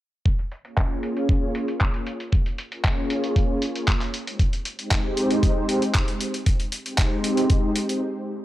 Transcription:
0.25 kick loud
0.25 closed hi-hat medium
0.39 closed hi-hat soft
0.52 closed hi-hat medium
0.64 1.51 A#3 medium
0.64 1.52 C#4 medium
0.64 1.52 F4 medium
0.64 1.52 G#4 medium
0.64 1.52 C#5 loud
0.64 closed hi-hat soft
0.77 kick loud
0.77 clap loud
0.77 closed hi-hat medium
1.03 closed hi-hat medium
1.17 closed hi-hat medium
1.29 kick loud
1.29 closed hi-hat medium
1.55 1.64 A#3 medium
1.55 1.64 C#4 medium
1.55 1.64 F4 medium
1.55 1.64 G#4 medium
1.55 1.64 C#5 loud
1.55 closed hi-hat medium
1.68 closed hi-hat soft
1.81 kick loud
1.81 clap loud
1.81 closed hi-hat medium
1.94 2.07 A#3 medium
1.94 2.07 C#4 medium
1.94 2.07 F4 medium
1.94 2.07 G#4 medium
1.94 2.07 C#5 medium
1.94 closed hi-hat soft
2.07 closed hi-hat medium
2.20 closed hi-hat medium
2.32 kick loud
2.32 closed hi-hat medium
2.46 closed hi-hat soft
2.58 closed hi-hat medium
2.71 3.46 A#3 medium
2.71 3.46 C#4 medium
2.71 3.46 F4 medium
2.71 3.47 G#4 medium
2.71 3.47 C#5 medium
2.71 closed hi-hat soft
2.84 kick loud
2.84 clap loud
2.84 closed hi-hat medium
3.10 closed hi-hat medium
3.24 closed hi-hat soft
3.36 kick loud
3.36 closed hi-hat medium
3.49 3.57 A#3 medium
3.49 3.57 C#4 medium
3.49 3.57 F4 medium
3.49 3.58 G#4 medium
3.49 3.58 C#5 loud
3.62 closed hi-hat medium
3.74 3.88 A#3 loud
3.74 3.88 C#4 medium
3.74 3.88 F4 medium
3.74 3.88 G#4 medium
3.74 3.88 C#5 loud
3.74 closed hi-hat soft
3.88 kick loud
3.88 clap loud
3.88 closed hi-hat medium
4.01 clap soft
4.01 closed hi-hat soft
4.14 closed hi-hat medium
4.26 4.35 G#3 medium
4.26 4.35 C4 medium
4.26 4.35 D#4 medium
4.26 4.35 G4 medium
4.26 4.35 C5 medium
4.26 closed hi-hat soft
4.39 kick loud
4.39 closed hi-hat medium
4.53 closed hi-hat soft
4.65 closed hi-hat medium
4.78 5.66 G#3 medium
4.78 5.66 C4 medium
4.78 5.66 D#4 medium
4.78 5.66 G4 medium
4.78 5.66 C5 loud
4.78 closed hi-hat soft
4.91 kick loud
4.91 clap loud
4.91 closed hi-hat medium
5.17 closed hi-hat medium
5.31 closed hi-hat soft
5.43 kick loud
5.43 closed hi-hat medium
5.69 5.78 G#3 medium
5.69 5.78 C4 medium
5.69 5.78 D#4 medium
5.69 5.78 G4 medium
5.69 5.78 C5 loud
5.69 closed hi-hat medium
5.82 closed hi-hat soft
5.94 kick loud
5.94 clap loud
5.94 closed hi-hat medium
6.08 6.21 G#3 medium
6.08 6.21 C4 medium
6.08 6.21 D#4 medium
6.08 6.21 G4 medium
6.08 6.21 C5 medium
6.08 closed hi-hat soft
6.21 closed hi-hat medium
6.34 closed hi-hat soft
6.46 kick loud
6.46 closed hi-hat medium
6.60 closed hi-hat soft
6.72 closed hi-hat medium
6.85 7.60 G#3 medium
6.85 7.60 C4 medium
6.85 7.60 D#4 medium
6.85 7.61 G4 medium
6.85 7.61 C5 medium
6.85 closed hi-hat soft
6.98 kick loud
6.98 clap loud
6.98 closed hi-hat medium
7.24 closed hi-hat medium
7.37 closed hi-hat soft
7.50 kick loud
7.50 closed hi-hat medium
7.63 7.71 G#3 medium
7.63 7.71 C4 medium
7.63 7.72 D#4 medium
7.63 7.72 G4 medium
7.63 7.72 C5 loud
7.76 closed hi-hat medium
7.89 8.01 G#3 medium
7.89 8.01 C4 medium
7.89 8.02 D#4 medium
7.89 8.02 G4 medium
7.89 8.02 C5 medium
7.89 closed hi-hat soft

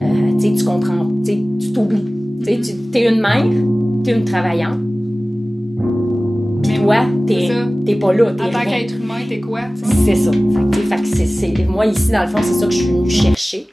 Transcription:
0.00 3.26 C#3 medium
0.00 3.28 G#3 medium
0.04 3.29 C4 medium
0.04 3.31 D#4 medium
0.11 3.32 F4 medium
3.27 5.73 A#2 medium
3.27 5.75 G#3 medium
3.34 5.76 C4 medium
3.34 5.78 C#4 medium
3.40 5.79 F4 medium
5.77 6.61 G#2 medium
5.77 6.61 F#3 medium
5.77 6.62 A#3 medium
5.77 6.62 C4 medium
5.82 6.63 D#4 medium
5.82 6.64 F4 medium
6.57 9.84 C#3 medium
6.57 9.84 G#3 medium
6.63 9.87 C4 medium
6.63 9.89 D#4 medium
6.69 9.90 F4 medium
9.85 12.30 G#3 medium
9.89 10.51 A#1 loud
9.89 12.32 C4 medium
9.89 kick loud
9.89 closed hi-hat medium
9.93 12.35 C#4 medium
9.97 12.37 F4 medium
10.33 closed hi-hat medium
10.55 10.72 C2 loud
10.73 finger snap medium
10.73 snare loud
10.73 closed hi-hat medium
11.13 kick medium
11.13 closed hi-hat medium
11.38 11.54 C2 medium
11.56 kick medium
11.56 closed hi-hat medium
11.96 kick medium
11.96 closed hi-hat medium
12.33 13.18 F#3 medium
12.33 13.19 A#3 medium
12.33 snare loud
12.37 12.76 G#1 loud
12.37 13.17 C4 medium
12.37 13.21 F4 medium
12.37 finger snap medium
12.37 closed hi-hat medium
12.79 13.17 C2 medium
12.79 closed hi-hat medium
13.14 13.35 G#3 medium
13.18 13.35 C#2 loud
13.18 13.35 C4 medium
13.18 kick loud
13.18 closed hi-hat medium
13.22 13.35 D#4 medium
13.26 13.35 F4 medium

